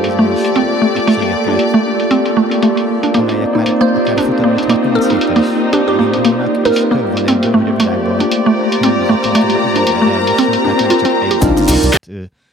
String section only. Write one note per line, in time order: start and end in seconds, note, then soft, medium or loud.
0.00 3.14 G4 medium
0.00 3.14 D5 medium
3.14 8.08 C4 medium
3.82 11.97 G4 medium
3.94 7.28 D#4 medium
7.79 11.42 D5 medium
8.54 11.97 A#5 medium
11.42 11.97 C4 medium